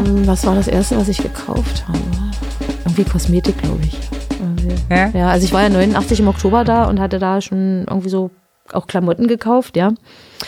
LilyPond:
<<
  \new Staff \with { instrumentName = "Synth texture" } { \time 4/4 \key ces \lydian \tempo 4 = 159 aes''1~ | aes''1 | r1 | r1 |
r1 | r1 | }
  \new Staff \with { instrumentName = "808-style bass" } { \clef bass \time 4/4 \key ces \lydian b,,4. a,,2 r8 | b,,4. a,,2 r8 | b,,4. a,,2 r8 | b,,4. a,,4. d,16 fes,8. |
ees,2. r4 | r1 | }
  \new DrumStaff \with { instrumentName = "Drums" } \drummode { \time 4/4 <hh bd>16 sn16 <hh bd>16 hh16 <hh sn>16 sn16 <hh bd>16 sn16 hh16 sn16 hh8 <hh sn>8 <hh sn>8 | <hh bd>16 sn16 <hh bd>8 <hh sn>16 hh16 <hh bd>8 hh16 sn16 hh16 sn16 <hh sn>16 hh16 hh16 sn16 | <hh bd>16 sn16 <hh bd>16 hh16 <hh sn>16 sn16 <hh sn>16 sn16 <hh bd>16 sn16 hh16 sn16 hh16 <hh sn>8. | <hh bd>16 sn16 <hh bd>8 <hh sn>16 hh8. hh16 sn16 <hh sn>16 <hh sn>16 <hh sn>16 <hh sn>16 <hh sn>16 <hh sn>16 |
<cymc bd>4 r8 toml16 tomfh16 bd4 r4 | r4 r4 r4 r4 | }
>>